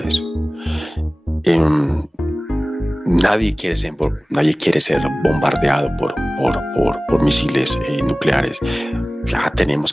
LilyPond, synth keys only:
\new Staff \with { instrumentName = "Synth keys" } { \time 4/4 \key f \minor \tempo 4 = 98 <bes ees' aes'>4. r2 <bes ees' f'>8 | <c' ees' aes'>4. r2 r8 | <aes c' f' aes'>4. r8 <aes c' f' aes'>4. <bes des' f' bes'>8~ | <bes des' f' bes'>4 r4 <bes des' f' bes'>4. r8 | }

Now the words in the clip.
eso. Em, nadie, quiere ser, nadie quiere ser bombardeado por, por, misiles eh, nucleares. Ya tenemos